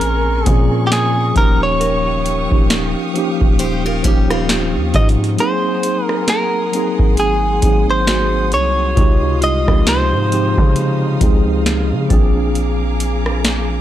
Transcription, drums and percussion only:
0.01 closed hi-hat
0.46 kick, closed hi-hat
0.92 snare, closed hi-hat
1.36 kick, closed hi-hat
1.81 closed hi-hat
2.26 closed hi-hat
2.52 kick
2.70 snare, closed hi-hat
3.16 closed hi-hat
3.41 kick
3.59 closed hi-hat
4.04 kick, closed hi-hat
4.30 cross-stick
4.49 snare, closed hi-hat
4.94 kick, closed hi-hat
5.09 closed hi-hat
5.24 closed hi-hat
5.38 closed hi-hat
5.83 closed hi-hat
6.09 cross-stick
6.28 snare, closed hi-hat
6.73 closed hi-hat
6.99 kick
7.17 closed hi-hat
7.62 kick, closed hi-hat
8.07 snare, closed hi-hat
8.52 closed hi-hat
8.97 kick, closed hi-hat
9.42 closed hi-hat
9.68 kick, cross-stick
9.87 snare, closed hi-hat
10.32 closed hi-hat
10.58 kick
10.76 closed hi-hat
11.21 kick, closed hi-hat
11.66 snare, closed hi-hat
12.10 kick, closed hi-hat
12.55 closed hi-hat
13.00 closed hi-hat
13.26 cross-stick
13.44 snare, closed hi-hat

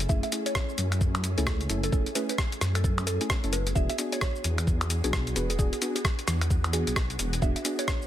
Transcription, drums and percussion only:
0.00 closed hi-hat, cabasa
0.09 kick, cabasa
0.23 closed hi-hat, cabasa
0.32 closed hi-hat, cabasa
0.46 closed hi-hat, cabasa
0.55 kick, cross-stick, cabasa
0.69 cabasa
0.78 closed hi-hat, cabasa
0.92 finger snap, closed hi-hat, cabasa
1.01 kick, cabasa
1.15 finger snap, closed hi-hat, cabasa
1.24 closed hi-hat, cabasa
1.38 closed hi-hat, cabasa
1.47 kick, cross-stick, cabasa
1.61 closed hi-hat, cabasa
1.70 closed hi-hat, cabasa
1.83 closed hi-hat, cabasa
1.92 kick, cabasa
2.06 closed hi-hat, cabasa
2.15 closed hi-hat, cabasa
2.29 closed hi-hat, cabasa
2.38 kick, cross-stick, cabasa
2.52 closed hi-hat, cabasa
2.61 cross-stick, closed hi-hat, cabasa
2.75 finger snap, closed hi-hat, cabasa
2.84 kick, cabasa
2.98 finger snap, closed hi-hat, cabasa
3.07 closed hi-hat, cabasa
3.21 closed hi-hat, cabasa
3.30 kick, cross-stick, cabasa
3.44 closed hi-hat, cabasa
3.53 closed hi-hat, cabasa
3.67 closed hi-hat, cabasa
3.76 kick, cabasa
3.90 closed hi-hat, cabasa
3.98 closed hi-hat, cabasa
4.12 closed hi-hat, cabasa
4.21 kick, cross-stick, cabasa
4.35 cabasa
4.44 closed hi-hat, cabasa
4.58 finger snap, closed hi-hat, cabasa
4.67 kick, cabasa
4.81 finger snap, closed hi-hat, cabasa
4.90 closed hi-hat, cabasa
5.04 closed hi-hat, cabasa
5.13 kick, cross-stick, cabasa
5.27 closed hi-hat, cabasa
5.36 closed hi-hat, cabasa
5.50 closed hi-hat, cabasa
5.59 kick, cabasa
5.73 closed hi-hat, cabasa
5.82 closed hi-hat, cabasa
5.96 closed hi-hat, cabasa
6.05 kick, cross-stick, cabasa
6.19 closed hi-hat, cabasa
6.28 cross-stick, closed hi-hat, cabasa
6.41 finger snap, closed hi-hat, cabasa
6.50 kick, cabasa
6.64 finger snap, closed hi-hat, cabasa
6.73 closed hi-hat, cabasa
6.87 closed hi-hat, cabasa
6.96 kick, cross-stick, cabasa
7.10 closed hi-hat, cabasa
7.19 closed hi-hat, cabasa
7.33 closed hi-hat, cabasa
7.42 kick, cabasa
7.56 closed hi-hat, cabasa
7.65 closed hi-hat, cabasa
7.79 closed hi-hat, cabasa
7.88 kick, cross-stick, cabasa
8.02 cabasa

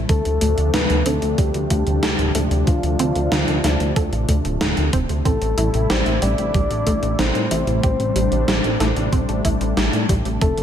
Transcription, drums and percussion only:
0.09 kick, closed hi-hat
0.25 closed hi-hat
0.41 closed hi-hat
0.58 closed hi-hat
0.74 snare, closed hi-hat
0.90 closed hi-hat
1.06 closed hi-hat
1.22 closed hi-hat
1.38 kick, closed hi-hat
1.54 closed hi-hat
1.70 kick, closed hi-hat
1.87 closed hi-hat
2.03 snare, closed hi-hat
2.19 closed hi-hat
2.35 closed hi-hat
2.51 closed hi-hat
2.67 kick, closed hi-hat
2.83 closed hi-hat
2.99 closed hi-hat
3.15 closed hi-hat
3.32 snare, closed hi-hat
3.48 closed hi-hat
3.64 snare, closed hi-hat
3.80 closed hi-hat
3.96 kick, closed hi-hat
4.13 closed hi-hat
4.29 kick, closed hi-hat
4.45 closed hi-hat
4.61 snare, closed hi-hat
4.77 closed hi-hat
4.93 kick, closed hi-hat
5.09 closed hi-hat
5.25 kick, closed hi-hat
5.42 closed hi-hat
5.58 closed hi-hat
5.74 closed hi-hat
5.90 snare, closed hi-hat
6.06 closed hi-hat
6.22 closed hi-hat
6.38 closed hi-hat
6.54 kick, closed hi-hat
6.71 closed hi-hat
6.87 kick, closed hi-hat
7.03 closed hi-hat
7.19 snare, closed hi-hat
7.35 closed hi-hat
7.51 closed hi-hat
7.67 closed hi-hat
7.83 kick, closed hi-hat
8.00 closed hi-hat
8.16 closed hi-hat
8.32 closed hi-hat
8.48 snare, closed hi-hat
8.64 closed hi-hat
8.80 snare, closed hi-hat
8.96 closed hi-hat
9.12 kick, closed hi-hat
9.29 closed hi-hat
9.45 kick, closed hi-hat
9.61 closed hi-hat
9.77 snare, closed hi-hat
9.93 closed hi-hat
10.09 kick, closed hi-hat
10.25 closed hi-hat
10.41 kick, closed hi-hat
10.58 closed hi-hat

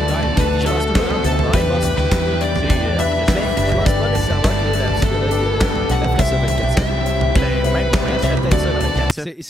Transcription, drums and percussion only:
0.08 closed hi-hat
0.23 floor tom
0.37 kick, closed hi-hat
0.66 closed hi-hat
0.95 kick, snare, clap, closed hi-hat
1.10 floor tom
1.24 closed hi-hat
1.39 floor tom
1.53 kick, closed hi-hat
1.83 closed hi-hat, floor tom
1.97 snare
2.12 kick, snare, clap, closed hi-hat
2.41 closed hi-hat
2.56 floor tom
2.70 kick, closed hi-hat
2.99 closed hi-hat
3.28 kick, snare, clap, closed hi-hat
3.43 floor tom
3.57 closed hi-hat
3.72 floor tom
3.86 kick, closed hi-hat
4.15 closed hi-hat, floor tom
4.44 kick, snare, clap, closed hi-hat
4.73 closed hi-hat
4.88 floor tom
5.02 kick, closed hi-hat
5.31 closed hi-hat
5.61 kick, snare, clap, closed hi-hat
5.75 floor tom
5.90 closed hi-hat
6.04 floor tom
6.19 kick, closed hi-hat
6.48 closed hi-hat, floor tom
6.77 kick, snare, clap, closed hi-hat
7.06 closed hi-hat
7.21 floor tom
7.36 kick, closed hi-hat
7.64 closed hi-hat
7.93 kick, snare, clap, closed hi-hat
8.08 floor tom
8.22 closed hi-hat
8.37 floor tom
8.51 kick, closed hi-hat
8.80 closed hi-hat, floor tom
8.95 snare

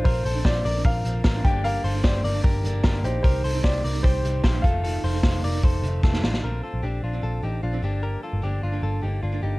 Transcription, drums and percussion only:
0.05 kick, hi-hat pedal, open hi-hat
0.25 hi-hat pedal, open hi-hat
0.45 kick, snare, hi-hat pedal, open hi-hat
0.65 hi-hat pedal, open hi-hat
0.85 kick, hi-hat pedal, open hi-hat
1.05 hi-hat pedal, open hi-hat
1.24 kick, snare, hi-hat pedal, open hi-hat
1.45 kick, hi-hat pedal, open hi-hat
1.64 hi-hat pedal, open hi-hat
1.84 hi-hat pedal, open hi-hat
2.04 kick, snare, hi-hat pedal, open hi-hat
2.24 hi-hat pedal, open hi-hat
2.44 kick, hi-hat pedal, open hi-hat
2.64 hi-hat pedal, open hi-hat
2.84 kick, snare, hi-hat pedal, open hi-hat
3.04 hi-hat pedal, open hi-hat
3.24 kick, hi-hat pedal, open hi-hat
3.44 hi-hat pedal, open hi-hat
3.64 kick, snare, hi-hat pedal, open hi-hat
3.84 hi-hat pedal, open hi-hat
4.04 kick, hi-hat pedal, open hi-hat
4.25 hi-hat pedal, open hi-hat
4.44 kick, snare, hi-hat pedal, open hi-hat
4.64 kick, hi-hat pedal, open hi-hat
4.84 hi-hat pedal, open hi-hat
5.04 hi-hat pedal, open hi-hat
5.23 kick, snare, hi-hat pedal, open hi-hat
5.43 hi-hat pedal, open hi-hat
5.64 kick, hi-hat pedal, open hi-hat
5.83 hi-hat pedal, open hi-hat
6.03 kick, snare
6.13 snare
6.24 snare
6.34 snare

